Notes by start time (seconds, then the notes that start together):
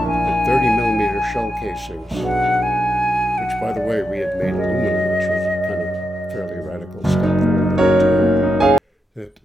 Already playing: A#1 D4
0.00 E4 A#4
0.05 E5 G#5
2.11 B1 D4
2.16 F#4 G#4
2.23 B4 F#5
2.62 G#5
3.38 F#5
3.77 D5
4.17 C#5
4.42 F#2 C#4
4.48 F#4 G#4
4.54 A#4
4.58 D#5
7.04 F#1 F#2
7.23 D#4
7.41 A#3
7.62 D#4
7.78 C#4 F#4 A#4 C#5
8.00 D#4
8.21 A#3
8.43 D#4
8.60 C#4 G#4 C#5 F5 G#5